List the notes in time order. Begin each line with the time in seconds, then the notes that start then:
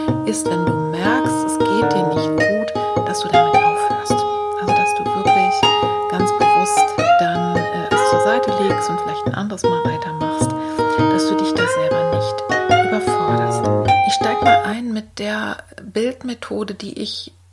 Already playing: D#4
0.08 C3
0.46 A#4
0.67 C3
1.05 D#4
1.24 C3
1.60 A#4
1.82 D3
2.16 D#3
2.38 F3 D#5
2.75 G#4
2.96 F3
3.33 G#4 F5
3.53 F3 G#5
3.90 G#4
4.10 F3 G#4
4.32 G5
4.68 F3 G#5
5.06 G#4
5.25 F3 G5
5.63 G#4 A#5
5.82 F3
6.19 G#4
6.40 F3 G#4 G#5
6.77 G5
6.98 F3 F5
7.35 G#4
7.55 F3 D#5
7.91 G#4 C5
8.12 F3
8.48 G#4
8.67 F3 G#4 A#4
9.26 C3
9.64 A#4
9.85 C3
10.21 D#4
10.41 C3
10.79 A#4
10.98 C3 D#4
11.55 G#2 C5
11.91 G#4
12.12 G#2
12.49 F#4 D#5
12.69 G#2 F#5
13.07 G#4
13.28 A#2
13.49 F5
13.63 G#2
13.85 G2 G5
14.21 G#4
14.42 G2 F5